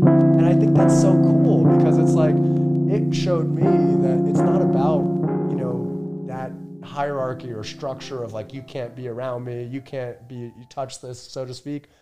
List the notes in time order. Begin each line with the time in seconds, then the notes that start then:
0.02 D3 F3 C4
0.07 E4
0.75 D3 F3 C4
0.80 E4
1.65 D3 F3 C4
1.70 F4
3.61 D#3 F#3 C#4
3.66 F4
4.35 D#3 F3 C#4
4.39 F#3 F4
5.23 D#3 F3 C#4
5.28 F#3 G#4
7.19 D3 F3 C4
7.24 E4
7.92 D3 F3 C4
7.97 F4
8.03 G4
8.56 E5
8.83 D3 F3 C4 D5
8.87 E4
9.01 D5
9.46 E5
9.73 F5
9.90 G5
10.36 A5